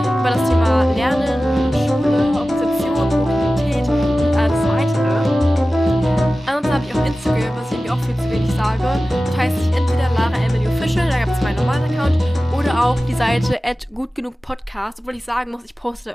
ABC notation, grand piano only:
X:1
M:4/4
L:1/8
Q:1/4=195
K:Bphr
V:1 name="Grand piano"
[C,Cc]2 [C,Cc] [E,EG]2 [E,EG]2 [D,Dd]- | [D,Dd] [F,FA]2 [D,Dd]2 [F,FA] [D,Dd]2 | [D,Dd]2 [D,Dd] [G,GB]2 [G,GB]2 [D,Dd]- | [D,Dd] [=F,=FA]2 [D,Dd]2 [^G,^GB] [D,Dd]2 |
[C,Cc]2 [C,Cc] [E,EG]2 [E,EG]2 [B,,B,B] | [B,^DF] z2 [B,DF] z [B,DF] z [B,DF] | [B,,B,B]2 [E,Ee] [B,Bb]2 [E,Ee]2 [B,Bb]- | [B,Bb] [F,Ff]2 [B,,B,B]2 [^D,^D^d]2 [B,Bb] |
[B,,B,B]2 [E,Ee] [B,Bb]2 [E,Ee]2 [B,Bb]- | [B,Bb] [F,Ff]2 [B,,B,B]2 [^D,^D^d]2 [B,Bb] | [B,,B,B]2 [E,Ee] [B,Bb]2 [E,Ee]2 [B,Bb] |]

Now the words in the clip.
über das Thema Lernen, Schule, Organisation, Produktivität und alles weitere. Ansonsten habe ich auch Instagram, was ich irgendwie auch viel zu wenig sage. Dort heißt sich entweder Lara Emily Official, da gab es meinen normalen Account, oder auch die Seite at gut genug Podcast, obwohl ich sagen muss, ich poste da